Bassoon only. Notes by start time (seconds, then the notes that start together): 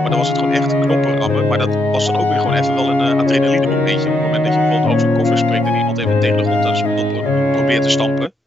Already playing: F#3
0.09 G#3
0.89 G#3
1.28 G#3
1.67 G#3
2.46 G#3
3.26 G#3
3.66 F#3
4.05 F#3
4.45 F#3
4.86 F3
5.25 F3
6.04 G#3
6.84 G#3
7.25 G#3